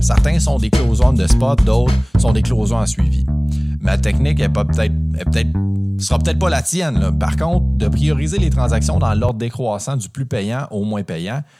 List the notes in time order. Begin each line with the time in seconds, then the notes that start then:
Already playing: A#1
0.17 C2, kick, shaker
0.44 shaker
0.59 shaker
0.73 C2, snare, shaker
1.01 D#2, kick, shaker
1.16 shaker
1.30 A#2, kick, shaker
1.58 A#1, kick, shaker
1.73 shaker
1.86 C2, snare
2.15 A#1, mid tom
2.28 C2, floor tom
2.43 A#1
2.99 C2
3.28 D2
3.85 C2
4.13 D2
4.41 D2
4.69 D#2
5.26 D#2
5.55 G2
6.11 D#2
6.96 D2
7.53 C2
7.82 D2
8.38 C2
8.67 D2
8.94 F#1
9.23 G1